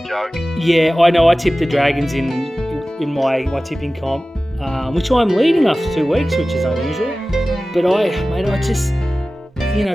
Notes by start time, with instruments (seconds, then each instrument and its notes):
0.05 nylon-string guitar F#4
0.33 upright bass E2, nylon-string guitar E3, twelve-string acoustic guitar B4
0.60 nylon-string guitar B3
0.88 nylon-string guitar E3
1.15 upright bass B1, nylon-string guitar B3
1.43 upright bass B1, nylon-string guitar E3, twelve-string acoustic guitar G#4
1.70 nylon-string guitar B3, twelve-string acoustic guitar F4
2.01 nylon-string guitar E3, twelve-string acoustic guitar E4
2.28 nylon-string guitar B3, twelve-string acoustic guitar A4
2.57 upright bass A1, nylon-string guitar A3
2.87 nylon-string guitar E4
3.16 nylon-string guitar A3
3.45 upright bass E2, nylon-string guitar E4
3.75 upright bass E2, nylon-string guitar A3
4.06 nylon-string guitar E4
4.35 upright bass D2, nylon-string guitar A3
4.51 upright bass C2
4.66 upright bass B1, nylon-string guitar E4
4.81 upright bass A1
4.96 upright bass A1, nylon-string guitar A3
5.27 cello E3, twelve-string acoustic guitar G4
5.56 nylon-string guitar A4 B4 C5
5.73 cello F3, twelve-string acoustic guitar A4
5.85 upright bass E2
6.14 upright bass E2, cello E3, nylon-string guitar E3, twelve-string acoustic guitar B4
6.30 cello A3, twelve-string acoustic guitar C5
6.71 cello B3, nylon-string guitar A4 B4 E5
6.76 twelve-string acoustic guitar D5
7.16 cello A3
7.21 twelve-string acoustic guitar C5
7.29 upright bass F1, nylon-string guitar F3, cello A3, twelve-string acoustic guitar C5
7.46 cello G3, twelve-string acoustic guitar C5
7.57 twelve-string acoustic guitar B4
7.88 cello F3, nylon-string guitar D#4 F4 A4, twelve-string acoustic guitar A4
8.16 upright bass C2
8.45 upright bass C2, nylon-string guitar C3, cello D#3, twelve-string acoustic guitar G4
8.74 cello C3, twelve-string acoustic guitar F4
9.01 nylon-string guitar D#4 F4 A4
9.56 upright bass C2, nylon-string guitar C3, cello A#3
9.60 twelve-string acoustic guitar D5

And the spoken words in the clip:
joke. Yeah, I know. I tipped the Dragons in in my, my tipping comp, um, which I'm leading after two weeks, which is unusual. But I, mate, I just, you know,